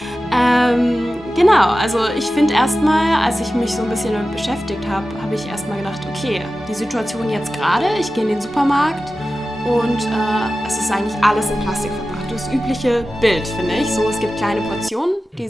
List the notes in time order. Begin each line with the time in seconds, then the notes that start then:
Already playing: C#2 E3 G#3 E4 G#4 G#5
0.00 E4
0.23 E3 E4 G#4 E5
0.47 E4
0.97 G#3
1.21 C#2 G#3 E4 G#4 G#5
1.72 G#3
1.97 E4
2.22 G#4
2.47 E4
2.97 G#3
3.22 F#3 F#4 F#5
3.72 G#3
3.97 E4
4.21 E3 E4 G#4 E5
4.47 E4
4.71 D3 D4 D5
4.96 G#3
5.20 D2 D3 D4 F#4
5.45 F#3
5.69 D4
5.94 F#4
6.43 F#4
6.69 D4
7.20 D3 A3 A4 A5
7.46 D4
7.95 F#4
8.18 F#3 F#4 F#5
8.43 F#4
8.68 D4
9.16 D2 D3 A3 D4 F#4 A4 A5
9.41 D4
9.90 F#4
10.39 F#4
10.63 D4
11.12 D3 G#3 G#4 G#5
11.36 D4
11.85 F#4
12.09 F#3 F#4 A4 F#5
12.34 F#4
12.58 D4
12.82 A3
13.07 A1 A2 A3 C#4 E4 A4 A5
13.31 E3
13.56 A3
13.79 C#4
14.04 E4
14.28 C#4
14.52 A3 A4 A5
14.77 E3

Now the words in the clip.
Ähm, genau, also ich finde erstmal, als ich mich so ein bisschen damit beschäftigt habe, habe ich erstmal gedacht, okay, die Situation jetzt gerade, ich gehe in den Supermarkt und äh, es ist eigentlich alles in Plastik verpackt. Das übliche Bild, finde ich. So, es gibt kleine Portionen, die mhm.